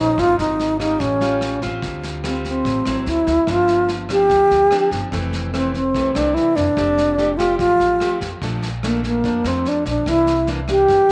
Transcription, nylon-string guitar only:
Already playing: F3 C#4 G#4 C5
0.18 G#2 F#3 C4 D#4
0.80 G3 C#4 F4
1.00 A2
1.21 G3 C#4 F4
1.62 G3 C4 F4
1.83 D3
2.24 G3 C4 F4
2.66 A2
2.86 F#3 C4 E4
3.48 G2 F3 C4 D4
4.10 F3 C4 D4
4.30 D3
4.71 F3 C4 D4
5.12 F2 E3 A3 C4
5.54 E3 A3 C4
5.94 C3 E3 A3 C4
6.14 E3 A3 C4
6.77 F3 A3 C4 G4
7.18 A3 C4 G4
7.39 A3 C4 G4
7.60 F3
8.01 A3 C4 G4
8.43 A#2 F3 A3 D4
8.83 F3 A3 D4
9.24 F2 F3 A3 D4
9.46 F3 A3 D4
10.07 C3 E3 A#3 D4
10.48 E3 A#3 D4
10.68 E3 A#3 D4
10.88 G2

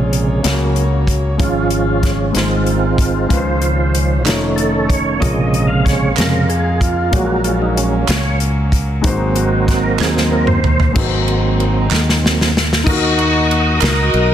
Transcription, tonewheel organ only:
Already playing: C3 C#3 G#3
0.44 F#3 A#3 C#4
1.39 F3 G#3 C#4 F4
2.04 C#4
2.35 D#3 G#3 C4 F4
3.30 D#3 F3 C5
4.25 D#3 A3 C#4
4.56 A4
4.89 C#5
5.20 C3 C#3 G#3 D#5
5.67 F5
5.85 C#5
6.16 C3 C#3 G#3 A#4
6.49 G#4
6.81 F4
7.13 F#3 G#3 A#3 F#4
7.44 F4
7.62 D#4
7.77 C#4
8.10 C#5
9.05 F#3 A#3 C4
9.36 F#4
9.68 F#4
9.83 A#4
10.00 G#4
10.31 F#3 A#3 C4 A#4
10.47 C5
10.94 F#3 A#3 C4
12.23 F#3 A#3 C4
12.86 A#4 D#5 F#5 D#6

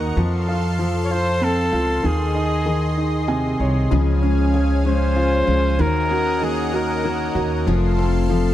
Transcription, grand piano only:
Already playing: D#3 A#3
0.17 F3
0.48 F4
0.79 F3
1.11 F4
1.41 C4
1.72 F4
2.03 D#3
2.35 D#4
2.66 D#3
2.97 D#4
3.28 C3 G#5
3.60 D#4 C#5
3.91 C#3
4.22 C#4
4.54 G#4
4.85 C#4
5.16 F4
5.47 C#4
5.79 D#3
6.11 F#4
6.41 D#3
6.73 F#4
7.04 A#3
7.35 F#4
7.66 F3
7.98 A4
8.30 F3

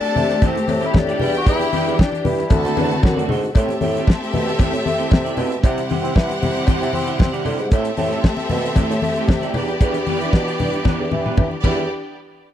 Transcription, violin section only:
Already playing: A4 A5
1.19 G4 G5
2.49 A4 A5
3.54 C4 A4 E5
5.62 C4 G4 F#5
7.73 C4 A4 E5
9.54 B3 G4 D5
11.62 B3 G4 D5

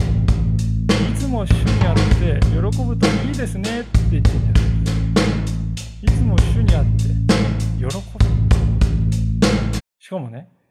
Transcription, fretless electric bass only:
Already playing: A1
0.28 A1
1.51 A1
1.81 G#1
2.11 A1
2.42 A1
3.95 A1
4.25 A1
4.55 A1
6.08 A1
6.38 A1
6.68 A1
8.21 A1
8.51 A1
8.81 A1

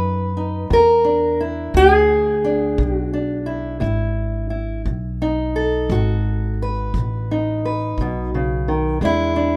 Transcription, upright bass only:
Already playing: F#2
0.70 E2
1.74 D2
2.78 B1
3.81 G#1
4.85 B1
5.89 G#1
6.94 A1
7.98 B1
9.01 E2

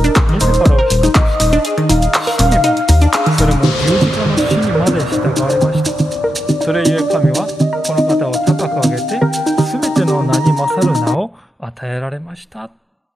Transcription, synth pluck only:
0.04 D4
0.16 G#4
0.29 D#3
0.41 D#4
0.78 A#4
1.03 D#4
1.15 D#4
1.40 D#4
1.53 D4
1.65 G#4
1.77 D#3
1.89 D#4
2.27 A#4
2.52 D#4
2.64 D#4
2.89 D#4
3.02 D4
3.13 G#4
3.26 D#3
3.38 D#4
3.63 D#4
3.88 D#4
4.01 D4
4.13 G4
4.26 D#3
4.37 D#4
4.75 A#4
5.00 D#4
5.12 D#4
5.37 D#4
5.50 D4
5.61 G4
5.74 D#3
5.86 D#4
6.24 A#4
6.49 D#4
6.61 D#4
6.85 D#4
6.98 D4
7.10 G4
7.23 D#3
7.35 D#4
7.73 A#4
7.97 D#4
8.09 D#4
8.34 D#4
8.47 D4
8.59 G4
8.72 D#3
8.84 D#4
9.21 A#4
9.46 D#4
9.58 D#4
9.83 D#4
9.96 D4
10.08 G4
10.21 D#3
10.32 D#4
10.70 A#4
10.95 D#4
11.07 D#4

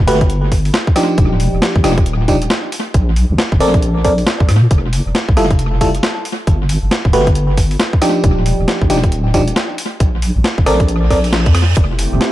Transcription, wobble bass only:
0.07 G1
1.18 D#1
1.53 D#1
1.76 A#1
1.84 D#1
2.94 A#1
3.30 A#1
3.52 F1
3.60 A#1
4.40 A#1
4.49 A#2
4.71 F1
5.06 F1
5.29 C2
5.37 F1
6.47 G1
6.83 G1
7.05 D1
7.13 G1
8.24 D#1
8.59 D#1
8.81 A#1
8.90 D#1
10.00 A#1
10.36 A#1
10.58 F1
10.66 A#1
11.46 F2
11.77 F1
12.12 F1

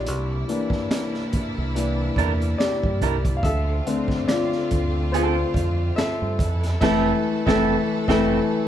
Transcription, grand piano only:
Already playing: G4 D5
0.48 E3 A#3 D4
1.75 E3 A#3 D4
2.58 G4 D5
3.37 F5
3.43 A4 E5
3.86 D3 A3 C4
4.28 F4 D5
5.12 F4 C5
5.96 A4 E5
6.81 E3 A3 A4 E5
7.46 E3 A3 A4 E5
8.08 E3 A3 A4 E5

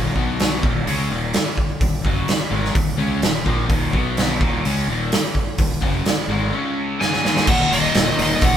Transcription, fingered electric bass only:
Already playing: D#1
0.16 B1
0.64 D#1
0.87 C#2
1.12 D#1
1.81 D#1
2.05 F#1
2.28 muted fingered electric bass stroke
2.51 G#1
2.75 D#1
2.98 C#2
3.23 D#1
3.47 A#1
3.69 D#1
3.94 B1
4.41 D#1
4.66 C#2
4.88 D#1
5.59 D#1
5.82 F#1
6.05 muted fingered electric bass stroke
6.28 G#1
7.48 D#1
7.72 D#1
7.95 D#1
8.19 D#1
8.42 D#1

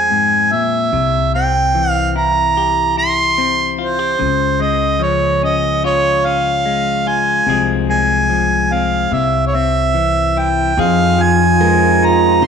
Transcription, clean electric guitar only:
Already playing: F2 F3 G#3 C4 G#4
0.11 G#2
0.52 A#2
0.93 C3
1.36 C4
1.75 E3
2.16 E4
2.57 G4
2.97 E4
3.38 C4
3.79 F4
3.99 G4
4.19 C#3
4.60 G#3
4.99 F3
5.43 C#4
5.84 F4
6.26 C#4
6.66 G#3
7.07 F4
7.46 C3 F3 G#3 C4 G#4
7.90 G#3
8.30 F3
8.72 C4
9.12 C3
9.55 C4
9.94 E3
10.37 E4
10.78 F2 G#4
11.18 F3
11.60 G#3
12.02 D#4
12.42 C3

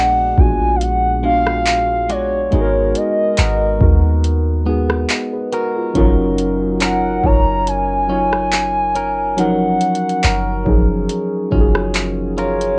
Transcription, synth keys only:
Already playing: G#3 B3 D4 F#4 G#4
0.36 G#3 B3 D4 F4 F#4
1.22 G#3 B3 D4 F4 F#4
2.50 G#3 B3 D#4 F#4 G#4
2.61 A#4
3.79 G#3 B3 D#4 F#4 A#4
4.65 G#3 B3 D#4 F#4 G#4
5.10 B4 D#5
5.33 G#4 B4
5.53 F#4 A#4
5.76 F4 G#4
5.93 F3 C#4 D#4 F4
5.97 F#3 A#4
7.22 F#3 C#4 D#4 F4
7.26 C#5
8.08 F#3 C#4 D#4 F4 C#5
9.36 F3 F#3 C#4 D#4 A#4
10.65 F3 F#3 C#4 D#4 G#4
11.51 F#3 C#4 D#4 F4 F#4
11.61 G#4

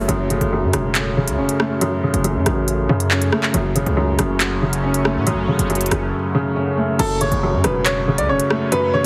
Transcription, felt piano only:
Already playing: F#2 C#3 A3 C#4
0.08 F#2
0.30 C#3
0.53 F#2
0.74 F#2
1.17 C#3
1.38 C#4
1.60 A3
1.81 F#2
2.03 C#3
2.25 F#2
2.47 F#2
2.89 C#3
3.11 C#4
3.32 A3
3.54 F#2
3.75 C#3
3.97 F#2
4.19 F#2
4.62 C#3
4.84 C#4
5.05 A3
5.27 F#2
5.48 C#3
5.70 F#2
5.92 F#2
6.35 C#3
6.56 C#4
6.77 A3
6.99 F#2
7.21 C#3
7.43 F#2
7.64 F#2
8.08 C#3
8.29 C#4
8.50 A3
8.72 F#2
8.94 C#3

